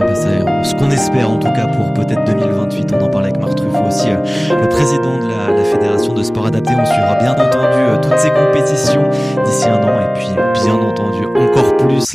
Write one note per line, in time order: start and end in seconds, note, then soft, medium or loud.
0.01 1.43 A#2 medium
0.01 0.49 D#5 medium
0.17 0.43 D#3 soft
0.34 0.60 G3 soft
0.47 0.75 D#4 soft
0.47 0.97 F5 medium
0.65 0.92 G3 soft
0.82 1.08 G4 soft
0.97 1.25 D#4 soft
0.97 1.47 G5 medium
1.15 1.41 G3 soft
1.31 1.47 D#3 soft
1.46 2.92 C3 medium
1.46 2.18 F5 medium
1.63 1.88 D#3 soft
1.80 2.05 G3 soft
1.96 2.21 D4 soft
2.11 2.37 D#4 soft
2.16 2.43 D#5 medium
2.27 2.54 G4 soft
2.41 2.71 D4 soft
2.41 2.91 D5 medium
2.60 2.89 G3 soft
2.77 3.06 D#3 soft
2.93 4.47 C3 soft
2.93 3.48 D5 medium
3.13 3.42 G3 soft
3.31 3.59 D#3 soft
3.46 3.76 D4 soft
3.46 3.99 C5 soft
3.66 3.94 D#4 soft
3.74 3.99 D5 medium
3.74 4.00 F5 medium
3.83 4.11 G4 soft
3.99 4.29 D4 soft
3.99 4.48 C5 soft
3.99 4.51 D#5 medium
4.19 4.46 G3 soft
4.36 4.52 D#3 soft
4.50 5.93 A#2 soft
4.50 4.75 F4 medium
4.50 4.76 C5 medium
4.75 5.46 F4 medium
4.75 5.49 A#4 medium
5.01 5.97 F3 soft
5.48 5.72 F4 medium
5.48 5.73 G#4 medium
5.72 6.64 D#4 soft
5.72 6.68 G4 medium
5.98 7.37 A#2 medium
6.45 7.41 D#3 soft
6.67 6.80 G5 medium
6.78 6.92 D#5 medium
6.91 7.04 F5 loud
7.03 7.16 D#5 medium
7.16 7.28 D5 medium
7.27 7.40 F5 medium
7.40 8.82 C3 medium
7.40 7.52 D#5 loud
7.51 7.64 C5 medium
7.63 8.10 G4 medium
7.63 8.12 D5 loud
7.89 8.83 D#3 soft
8.11 8.36 C5 medium
8.11 8.37 D#5 loud
8.36 8.84 G4 medium
8.36 8.86 D5 loud
8.83 10.33 C3 medium
8.83 10.34 D#3 soft
8.83 10.34 G3 soft
8.83 10.35 D4 soft
8.83 9.39 D5 medium
8.88 9.35 G4 medium
9.37 9.62 G4 medium
9.37 9.63 C5 medium
9.62 9.87 D5 medium
9.62 9.88 F5 medium
9.87 10.35 C5 medium
9.87 10.38 D#5 medium
10.37 11.80 A#2 medium
10.37 10.62 F4 medium
10.37 10.63 C5 medium
10.62 11.32 F4 medium
10.62 11.35 A#4 medium
10.89 11.84 F3 soft
11.35 11.58 F4 medium
11.35 11.60 G#4 medium
11.58 12.05 D#4 medium
11.58 12.05 G4 medium
11.83 12.05 A#2 medium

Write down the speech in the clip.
eh ben c'est ce qu'on espère en tout cas pour peut-être 2028. On en parlait avec Marc Truffaut aussi, euh, le président de la, la, fédération de sport adapté. On suivra bien entendu euh, toutes ces compétitions d'ici un an et puis bien entendu encore plus